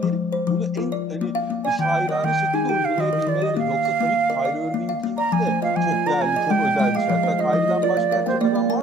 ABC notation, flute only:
X:1
M:12/8
L:1/8
Q:3/8=136
K:Fdor
V:1 name="Flute"
z8 z3 a | g2 e g2 a g f e2 d e | f8- f2 z b | a2 f a2 b a2 g3 f- |
f2 e3 d3 c d2 z |]